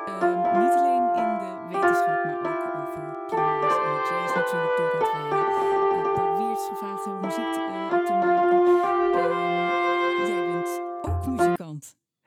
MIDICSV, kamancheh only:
0, 0, Header, 1, 2, 480
1, 0, Start_track
1, 0, Tempo, 637620
1, 1126, Time_signature, 6, 3, 24, 8
1, 8701, End_track
2, 0, Start_track
2, 0, Title_t, "Kamancheh"
2, 0, Program_c, 0, 110
2, 2581, Note_on_c, 0, 67, 71
2, 2762, Note_on_c, 0, 74, 53
2, 2773, Note_off_c, 0, 67, 0
2, 2818, Note_on_c, 0, 72, 71
2, 2829, Note_off_c, 0, 74, 0
2, 3295, Note_on_c, 0, 71, 79
2, 3307, Note_off_c, 0, 72, 0
2, 3774, Note_on_c, 0, 69, 71
2, 3785, Note_off_c, 0, 71, 0
2, 4009, Note_off_c, 0, 69, 0
2, 4014, Note_on_c, 0, 67, 61
2, 4702, Note_off_c, 0, 67, 0
2, 5446, Note_on_c, 0, 64, 63
2, 5782, Note_off_c, 0, 64, 0
2, 5817, Note_on_c, 0, 64, 57
2, 5938, Note_on_c, 0, 65, 62
2, 5949, Note_off_c, 0, 64, 0
2, 6174, Note_off_c, 0, 65, 0
2, 6183, Note_on_c, 0, 65, 67
2, 6665, Note_on_c, 0, 67, 75
2, 6676, Note_off_c, 0, 65, 0
2, 6904, Note_on_c, 0, 72, 73
2, 6915, Note_off_c, 0, 67, 0
2, 6950, Note_on_c, 0, 71, 60
2, 6961, Note_off_c, 0, 72, 0
2, 7002, Note_on_c, 0, 72, 82
2, 7013, Note_off_c, 0, 71, 0
2, 8092, Note_off_c, 0, 72, 0
2, 8572, Note_on_c, 0, 65, 61
2, 8701, Note_off_c, 0, 65, 0
2, 8701, End_track
0, 0, End_of_file